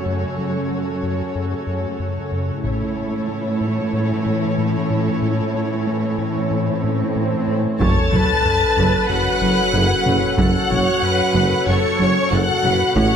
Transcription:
Already playing: F#2 C#3 A3 C#4 F#4 A4 C#5
0.06 F#2
0.38 F#3
0.71 F#3
1.03 F#2
1.35 F#2
1.67 F#2
2.00 F#2
2.32 F#2
2.63 A2 E3 A3 C#4 E4 A4 C#5, taiko
2.96 A3
3.29 A3
3.61 A2
3.93 A2
4.26 A2
4.58 A2
4.90 A2
5.22 A2, swell
5.55 A3
5.87 A3
6.18 A2
6.51 A2
6.84 A2
7.16 A2
7.48 A2
7.80 F#1 F#2 F#3 C#4 A4 C#5 A5 A6, taiko, sub drop
8.12 F#1 F#2 F#3 B4, taiko mid
8.45 F#2
8.77 F#1 F#2
9.09 F#1 F#2 F#4 F#5 F#6
9.41 F#1 F#2 F#3
9.74 F#1 F#2
10.06 F#1 F#2, taiko mid
10.38 F#1 F#2 F#4 A4 F#5 F#6, taiko
10.70 F#1 F#2 F#3 C#5, taiko mid
11.02 F#2 B4
11.34 F#1 F#2
11.67 F#1 F#2 C#4 A4 C#5 C#6
11.99 F#1 F#2 F#3 C#5
12.31 F#1 F#2 F#4 A4 F#5 F#6
12.63 F#1 F#2 B4, taiko mid
12.95 A1 A2 E3 C#4 F#4 A4 C#5 F#5 F#6, taiko

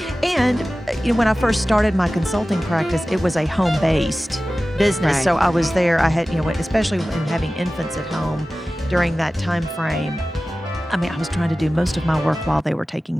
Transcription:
0.00 G#3 D4 E4 C5
0.09 E1 E3 C4 D4 G#4, kick, ride
0.26 F4, muted upright bass stroke
0.37 G1 E3 C4 D4 G#4, kick, hi-hat pedal, ride
0.41 G4
0.47 snare
0.53 D3 G3 C4 E4, snare, ride
0.57 E4
0.65 A1 A3 C4 G4 B4, kick, ride
0.70 D4
0.92 B1 A3 C4 G4 B4, kick, hi-hat pedal, ride
1.10 D3 G3 C4 E4, snare, ride
1.21 C2 A3 C4 G4 B4, kick, ride
1.37 D3 G3 A3 C4 E4 G4 B4, ride
1.49 B1 A3 C4 G4 B4, kick, hi-hat pedal, ride
1.66 F3 D4 E4 C5, ride
1.78 D2 D3 F3 C4 E4, kick, ride
2.05 A2 D3 F3 G3 C4 E4 F4, kick, snare, hi-hat pedal, ride
2.23 A4, kick
2.34 G2 G3 B3 F4 G4 G#4, kick, ride
2.50 G3 G#3 B3 D4 F4 G4 G#4, snare
2.62 G#2 G3 B3 D4 F4 G#4, kick, hi-hat pedal, ride
2.78 G3 C4 E4 F4 B4, ride
2.89 E2 C3 G3 B3 E4, kick, ride
3.07 A3 D4 G4 B4, snare
3.17 F2 C3 G3 B3 E4, kick, hi-hat pedal, ride
3.34 muted upright bass stroke, snare
3.46 E2 C3 G3 B3 E5, kick, ride
3.50 E4
3.55 C2
3.62 B1 F5, ride
3.73 B1 C3 G3 B3 E4, kick, snare, hi-hat pedal, ride
3.77 D5
3.83 G1
3.90 E1 F3 C4 D4 A4, kick
3.94 C#5
4.01 D2 D3 A3 C4 D4 F4 G4 A4 C5, kick, ride
4.06 C5
4.20 E4
4.30 C2 D3 C4 F4 A4, kick, hi-hat pedal, ride
4.46 G3 A3 B3 D4 F4 G4 A4 B4 C5
4.58 G1 G3 B3 F4 A4 B4, kick, ride
4.78 C5
4.86 B1 G3 B3 F4 A4, kick, hi-hat pedal, ride
5.05 G#4
5.14 C2 C3 G3 B3 E4 G4, kick, ride
5.23 B1
5.31 G1 E4, snare
5.41 D2 C3 G3 B3 C4 E4, kick, hi-hat pedal, ride
5.51 C2, snare
5.58 B1 G3 C4 E4 B4, snare
5.70 E2 C3 G3 B3 E4, kick, ride
5.98 C2 C3 G3 B3 E4, kick, hi-hat pedal, ride
6.15 muted upright bass stroke
6.26 D2 D3 A3 C4 D4 F4 G4 A4 C5, kick, ride
6.43 A3 D4 F4 C5, kick
6.54 A2 D3 C4 F4 A4, kick, hi-hat pedal, ride
6.71 A3 D4 G4 A4, kick
6.82 G2 G3 D4 F4 B4, kick, ride
6.99 snare, ride
7.10 B2 G3 D4 F4 B4 D5, snare, hi-hat pedal
7.27 A4, snare
7.37 E2 A3 C4 D4 E4 G4 B4 C5, kick, crash
7.65 B1 C4 E4 G4 B4 D5, kick, hi-hat pedal, ride
7.80 A3 D4 G4 B4 C5 E5, ride
7.93 G1 C4 E4 G4 B4 C5, kick, ride
8.10 G4, snare, ride
8.21 A1 C4 E4 G4 B4, hi-hat pedal
8.38 A4, ride
8.49 B1 F#3 B3 D4 E4 A4 B4 C#5 D5, kick, ride
8.66 A4, kick
8.78 C#2 B3 D4 A4 C#5, kick, hi-hat pedal, ride
8.95 D3 G3 C4 D4 G#4 C5 D5 E5, snare
9.06 E2 E3 D4 G#4 C5, kick, ride
9.34 G2 E3 D4 G#4 C5, kick, hi-hat pedal, ride
9.51 C5, ride
9.62 A2 A3 C4 G4 B4 E5, kick, ride
9.90 F2 D3 G3 A3 C4 G4 B4 F5, kick, hi-hat pedal, ride
9.94 E4
10.06 G5, muted upright bass stroke
10.17 E2 A3 C4 G4 B4 E5, kick, ride
10.34 B4, muted upright bass stroke, kick, crash
10.46 G2 A3 C4 G4 B4, hi-hat pedal
10.62 F4 C5 D5 E5
10.73 D2 D3 F3 C4 E4, kick, ride
10.84 C5
10.94 D5
11.02 E2 D3 F3 G3 C4 E4 F4, kick, hi-hat pedal, ride
11.19 G4 G#4 B4 F5, muted upright bass stroke, ride
11.30 G2 G3 B3 F4 G#4, kick, ride
11.58 D2 G3 B3 F4 G#4, hi-hat pedal, mid tom
11.75 A3 D4 G4 B4, mid tom
11.87 C2 C3 G3 B3 E4 C5, kick, crash
12.14 A1 C3 G3 A3 B3 D4 E4 G4 B4 C5 E5, kick, hi-hat pedal, ride
12.19 D5
12.31 E5, snare
12.42 B1 C3 G3 B3 E4 C5, kick, ride
12.52 G1

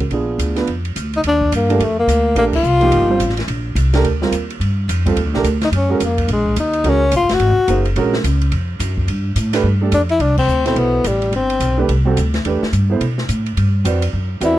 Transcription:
0.00 kick, ride
0.10 A#1 B3 D4 F4 G#4, ride
0.38 D2, hi-hat pedal, ride
0.56 B3 D4 F4 B4, snare, ride
0.67 F2, ride
0.85 ride
0.96 D2, hi-hat pedal, ride
1.13 D#4, ride
1.24 D#2, ride
1.28 D4
1.41 kick
1.52 G2 A#3, hi-hat pedal, ride
1.69 A3 D4 G4 A#4, ride
1.79 F2 A3, ride
1.99 A#3
2.07 D2, hi-hat pedal, ride
2.35 A#1 A3 A#3 D4 G4 A#4, ride
2.53 F4, kick, crash
2.63 C2, hi-hat pedal
2.80 F3 A#3 D#4 G4, ride
2.91 G1, ride
3.09 G3 C4 F4 C5
3.19 A1, hi-hat pedal, ride
3.29 snare
3.37 snare, ride
3.48 A#1, ride
3.75 C2, hi-hat pedal, ride
3.93 A3 D4 G4 A#4, snare, ride
4.03 D2, ride
4.22 G3 C4 F4 A#4, snare
4.31 D#2, hi-hat pedal, ride
4.50 ride
4.60 G2, ride
4.88 F2, hi-hat pedal, ride
5.06 G3 C4 F4 A4, kick, ride
5.16 D#2, ride
5.25 D2
5.34 A#1 A3 D4 G4 A#4, snare
5.43 D2, hi-hat pedal, ride
5.61 D#4, snare, ride
5.72 F#2, ride
5.76 C#4
5.89 G#3 C#4 F#4 A#4
6.00 F2, hi-hat pedal, ride
6.04 A#3
6.18 kick, ride
6.28 A#1, ride
6.33 G#3
6.46 kick
6.56 D#2 D#4, hi-hat pedal, ride
6.73 ride
6.84 C#2 G#3 C#4 F#4 A#4, ride
6.89 C#4
7.12 A#1, hi-hat pedal, ride
7.16 F4
7.21 F#1
7.29 F1, snare, ride
7.34 F#4
7.40 G#1, ride
7.57 muted upright bass stroke
7.68 F#1 A#3 D#4 G#4 C5, hi-hat pedal, ride
7.85 ride
7.96 A#1 G#3 C#4 F#4 A#4, ride
8.13 snare
8.24 C#2, hi-hat pedal, ride
8.41 ride
8.52 F2, ride
8.79 F#2, hi-hat pedal, ride
8.97 kick
9.07 G2, ride
9.36 A2, hi-hat pedal, ride
9.53 A3 D4 G4 B4, snare, ride
9.63 G2
9.81 A3 D4 G4 A4
9.92 F2 D4, hi-hat pedal, ride
10.09 E4, ride
10.19 C2 D4, ride
10.37 C4, kick, crash
10.47 D2, hi-hat pedal
10.65 B2 C4 E4 A4 C5, snare, ride
10.75 B1 B3, ride
11.04 A1 G3, hi-hat pedal, ride
11.22 ride
11.32 G1 C4, ride
11.50 ride
11.60 B1, hi-hat pedal, ride
11.78 A3 D4 G4 B4
11.89 C2, ride
12.05 G3 C4 F#4 A4
12.17 D2, hi-hat pedal, ride
12.34 snare, ride
12.45 E2 A3 D4 G4 B4, ride
12.62 muted upright bass stroke, snare
12.72 G2, hi-hat pedal, ride
12.90 B3 E4 A4 C5
13.00 B2, ride
13.18 snare
13.29 A2, hi-hat pedal, ride
13.46 ride
13.57 G2, ride
13.85 F2 C4 F#4 B4 D5, hi-hat pedal, ride
14.02 ride
14.13 F#2
14.41 E2 C4 F#4 B4 D5, hi-hat pedal, ride
14.45 E4

